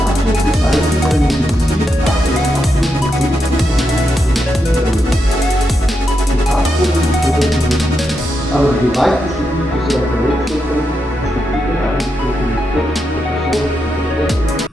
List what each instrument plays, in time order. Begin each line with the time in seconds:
Already playing: analog synth bass F#1, supersaw synth C#4 F#4 G#4 A4 E5, synth pluck E5
0.07 closed hi-hat
0.15 synth arpeggio sound C#4, closed hi-hat
0.26 synth arpeggio sound G#4
0.34 soft synth lead G#5, closed hi-hat
0.40 closed hi-hat
0.45 synth arpeggio sound C#4, soft synth lead G#5
0.54 analog synth bass D#2, synth arpeggio sound A#3, supersaw synth C#4 D#4 F#4 A#4 D#5, synth pluck D#5, kick, closed hi-hat, crash
0.73 synth arpeggio sound D#4, snare, closed hi-hat
0.83 closed hi-hat
0.92 synth arpeggio sound A#3, closed hi-hat
1.02 synth arpeggio sound F#4, soft synth lead F#5, closed hi-hat
1.11 analog synth bass D#2, supersaw synth C#4 D#4 F#4 A#4 D#5, synth pluck D#5, kick, open hi-hat
1.21 synth arpeggio sound A#3, soft synth lead F#5
1.30 synth arpeggio sound A#3, soft synth lead D#5, snare, closed hi-hat
1.40 soft synth lead D#5
1.49 synth arpeggio sound F#4, kick, closed hi-hat
1.60 synth arpeggio sound A#3, closed hi-hat
1.68 synth arpeggio sound D#4, closed hi-hat
1.79 synth arpeggio sound A#3
1.87 soft synth lead C#5, kick, closed hi-hat
1.93 closed hi-hat
1.98 synth arpeggio sound F#4
2.06 analog synth bass C#2, synth arpeggio sound B3, supersaw synth C#4 E4 G#4 B4 D#5, synth pluck D#5, kick, closed hi-hat, crash
2.26 synth arpeggio sound D#4, closed hi-hat
2.36 soft synth lead F#5, closed hi-hat
2.45 synth arpeggio sound B3, closed hi-hat
2.55 synth arpeggio sound E4, closed hi-hat
2.64 analog synth bass C#2, supersaw synth C#4 E4 G#4 B4 D#5, synth pluck D#5, kick, open hi-hat
2.74 synth arpeggio sound B3
2.83 synth arpeggio sound B3, soft synth lead G#5, snare, closed hi-hat
3.02 synth arpeggio sound D#4, soft synth lead B5, closed hi-hat
3.12 soft synth lead F#5, closed hi-hat
3.21 synth arpeggio sound B3, soft synth lead F#5, closed hi-hat
3.32 synth arpeggio sound E4
3.40 closed hi-hat
3.45 closed hi-hat
3.51 synth arpeggio sound B3
3.59 analog synth bass B1, supersaw synth C#4 F#4 A4 B4 E5, synth pluck E5, kick, closed hi-hat, crash
3.78 synth arpeggio sound E4, snare, closed hi-hat
3.89 soft synth lead E5, closed hi-hat
3.98 synth arpeggio sound B3, soft synth lead E5, closed hi-hat
4.08 synth arpeggio sound F#4, closed hi-hat
4.17 analog synth bass B1, supersaw synth C#4 F#4 A4 B4 E5, synth pluck E5, kick, open hi-hat
4.27 synth arpeggio sound B3
4.36 synth arpeggio sound B3, snare, closed hi-hat
4.46 soft synth lead C#5
4.55 synth arpeggio sound E4, kick, closed hi-hat
4.65 soft synth lead B4, closed hi-hat
4.74 synth arpeggio sound B3, closed hi-hat
4.84 synth arpeggio sound F#4
4.93 kick, closed hi-hat
4.98 closed hi-hat
5.04 synth arpeggio sound B3
5.12 analog synth bass F#1, synth arpeggio sound C#4, supersaw synth C#4 F#4 G#4 A4 E5, synth pluck E5, kick, closed hi-hat, crash
5.31 synth arpeggio sound F#4, closed hi-hat
5.42 soft synth lead F#5, closed hi-hat
5.50 synth arpeggio sound C#4, closed hi-hat
5.61 synth arpeggio sound G#4, closed hi-hat
5.69 analog synth bass F#1, supersaw synth C#4 F#4 G#4 A4 E5, synth pluck E5, kick, open hi-hat
5.80 synth arpeggio sound C#4
5.89 synth arpeggio sound C#4, soft synth lead G#5, snare, closed hi-hat
6.08 synth arpeggio sound F#4, soft synth lead B5, closed hi-hat
6.18 closed hi-hat
6.27 synth arpeggio sound C#4, closed hi-hat
6.37 synth arpeggio sound G#4
6.46 soft synth lead G#5, closed hi-hat
6.51 closed hi-hat
6.56 synth arpeggio sound C#4, soft synth lead G#5
6.65 analog synth bass D#2, synth arpeggio sound A#3, supersaw synth C#4 D#4 F#4 A#4 D#5, synth pluck D#5, closed hi-hat, crash
6.84 synth arpeggio sound D#4, snare, closed hi-hat
6.95 closed hi-hat
7.03 synth arpeggio sound A#3, closed hi-hat
7.14 synth arpeggio sound F#4, soft synth lead F#5, closed hi-hat
7.22 analog synth bass D#2, supersaw synth C#4 D#4 F#4 A#4 D#5, synth pluck D#5, open hi-hat
7.33 synth arpeggio sound A#3, soft synth lead F#5
7.41 synth arpeggio sound A#3, soft synth lead D#5, snare, closed hi-hat
7.52 soft synth lead D#5, snare
7.61 synth arpeggio sound F#4, closed hi-hat
7.71 snare, closed hi-hat
7.80 synth arpeggio sound C#4, snare, closed hi-hat
7.90 synth arpeggio sound C#4
7.99 soft synth lead C#5, snare, closed hi-hat
8.04 closed hi-hat
8.09 synth arpeggio sound C#5, snare
8.16 analog synth bass C#2, string section C#3 E3 B3 D#5, grand piano E3 B3 C#4 D#5, supersaw synth C#4 E4 G#4 B4 D#5, crash, impact
8.20 grand piano G#4
8.73 grand piano E3 B3 C#4 D#5
8.77 grand piano F#4
8.94 finger snap, snare
9.69 analog synth bass B1, grand piano F#3 B3 C#4 E4, string section A3 E4, supersaw synth C#4 F#4 A4 B4 E5
9.73 grand piano A4
9.90 snare
10.26 grand piano F#3 B3 C#4 E4 G#5
10.47 finger snap, snare
11.22 analog synth bass F#1, grand piano F#3 A3 C#4 E4 G#5, string section F#3 A3 E4 G#5, supersaw synth C#4 F#4 G#4 A4 E5
11.53 soft synth lead F#5
11.79 grand piano F#3 A3 C#4 E4 F#4
12.00 soft synth lead G#5, finger snap, snare
12.19 soft synth lead B5
12.57 soft synth lead G#5
12.68 soft synth lead G#5
12.75 analog synth bass D#2, string section D#3 A#3 C#4 F#4, grand piano F#3 A#3 C#4 D#4, supersaw synth C#4 D#4 F#4 A#4 D#5
12.79 grand piano A#4
12.96 snare
13.25 soft synth lead F#5
13.32 grand piano F#3 A#3 C#4 D#4
13.36 grand piano G#4
13.44 soft synth lead F#5
13.53 soft synth lead D#5, finger snap, snare
13.63 soft synth lead D#5
14.10 soft synth lead C#5
14.27 string section C#3 E3 B3 D#5, grand piano E3 B3 C#4 D#5, synth arpeggio sound B3, supersaw synth C#4 E4 G#4 B4 D#5, kick, snare, closed hi-hat, riser
14.31 grand piano G#4
14.48 synth arpeggio sound D#4, closed hi-hat
14.59 snare, closed hi-hat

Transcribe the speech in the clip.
absoluten Seinigen werden mobilisiert, Kraft eines absoluten Befehls, dem sie sich nicht zu entziehen vermögen. Die Kraftprobe ist die Probe auf die Wirklichkeit. Aber die Gewalt besteht nicht so sehr im Verletzen und Vernichten, sie besteht vielmehr darin, die Kontinuität der Personen zu unterbrechen,